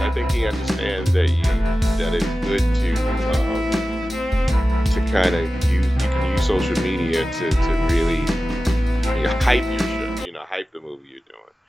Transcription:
Already playing: 808-style bass C2, clean electric guitar C3 C4 E4 B4
0.12 tambourine
0.29 kick, closed hi-hat, tambourine
0.50 snare, tambourine
0.67 snare, closed hi-hat, tambourine
0.89 tambourine
1.06 808-style bass E2, closed hi-hat, tambourine
1.27 closed hi-hat, tambourine
1.40 clean electric guitar E3 E4
1.44 808-style bass E1, cello A3, clean electric guitar G4, kick, closed hi-hat, tambourine
1.49 clean electric guitar B4
1.66 tambourine
1.82 kick, open hi-hat, tambourine
2.03 tambourine
2.20 cello B3, snare, closed hi-hat, tambourine
2.42 snare, tambourine
2.58 808-style bass A1, closed hi-hat, tambourine
2.79 tambourine
2.92 clean electric guitar A3 E4, closed hi-hat, tambourine
2.97 cello C4, clean electric guitar G4 C5
3.17 snare, tambourine
3.33 cello E4, kick, closed hi-hat, tambourine
3.55 tambourine
3.72 snare, closed hi-hat, tambourine
3.93 tambourine
4.10 cello C4, closed hi-hat, tambourine
4.32 808-style bass E1, tambourine
4.44 clean electric guitar B2 F#3, kick, closed hi-hat
4.48 808-style bass B1, cello A3, clean electric guitar E4, tambourine
4.53 clean electric guitar B4
4.69 tambourine
4.86 kick, closed hi-hat, tambourine
5.07 closed hi-hat, tambourine
5.24 cello B3, snare, closed hi-hat, tambourine
5.45 tambourine
5.61 808-style bass C2, closed hi-hat, tambourine
5.83 closed hi-hat, tambourine
5.96 clean electric guitar C3 G3, closed hi-hat, tambourine
6.02 clean electric guitar E3 B4, cello C4
6.21 tambourine
6.37 cello B3, kick, closed hi-hat, tambourine
6.59 snare, tambourine
6.75 snare, closed hi-hat, tambourine
6.97 tambourine
7.13 cello D#4, closed hi-hat, tambourine
7.35 closed hi-hat, tambourine
7.48 808-style bass E1, clean electric guitar E3 E4, kick, closed hi-hat, tambourine
7.53 cello E4, clean electric guitar G4 B4
7.73 tambourine
7.89 kick, open hi-hat, tambourine
8.11 tambourine
8.27 cello B3, snare, closed hi-hat, tambourine
8.49 snare, tambourine
8.65 808-style bass A1, snare, closed hi-hat, tambourine
8.86 tambourine
9.00 clean electric guitar A3 E4, closed hi-hat, tambourine
9.05 cello C4, clean electric guitar G4 C5
9.25 snare, tambourine
9.41 cello E4, kick, closed hi-hat, tambourine
9.63 tambourine
9.79 snare, closed hi-hat, tambourine
10.01 tambourine
10.17 cello C4, closed hi-hat, tambourine

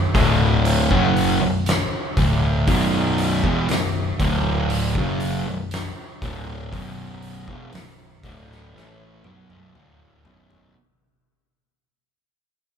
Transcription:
Already playing: picked electric bass B0
0.15 picked electric bass D1, distorted electric guitar D2 A2 D3, kick, open hi-hat
0.65 open hi-hat
0.91 picked electric bass F#1, distorted electric guitar F#2 C#3 F#3, kick
1.16 open hi-hat
1.41 picked electric bass B0, distorted electric guitar B1 F#2
1.66 snare, open hi-hat
2.17 picked electric bass D1, distorted electric guitar D2 A2 D3, kick, open hi-hat
2.68 picked electric bass B0, distorted electric guitar B1 F#2 B2, kick, open hi-hat
3.18 open hi-hat
3.44 picked electric bass E1, distorted electric guitar E2 B2, kick
3.69 picked electric bass B0, distorted electric guitar B1 F#2, snare, open hi-hat
4.20 picked electric bass D1, distorted electric guitar D2 A2 D3, kick, open hi-hat
4.70 open hi-hat
4.95 picked electric bass F#1, distorted electric guitar F#2 C#3 F#3, kick
5.20 open hi-hat
5.47 picked electric bass B0, distorted electric guitar B1 F#2
5.71 snare, open hi-hat
6.22 picked electric bass D1, distorted electric guitar D2 A2 D3, kick, open hi-hat
6.73 picked electric bass B0, distorted electric guitar B1 F#2 B2, kick, open hi-hat
7.22 open hi-hat
7.47 picked electric bass E1, distorted electric guitar E2 B2, kick
7.73 picked electric bass B0, distorted electric guitar B1 F#2, snare, open hi-hat
8.23 picked electric bass D1, distorted electric guitar D2 A2 D3, kick, open hi-hat
8.52 snare
8.74 picked electric bass A1, distorted electric guitar A2 E3 A3, snare
9.24 picked electric bass B1, distorted electric guitar B2 F#3, high tom
9.49 picked electric bass B0, distorted electric guitar B1 F#2, high tom
9.74 picked electric bass D1, distorted electric guitar D2 A2 D3, mid tom
10.25 picked electric bass B0, distorted electric guitar B1 F#2 B2, floor tom
10.51 floor tom

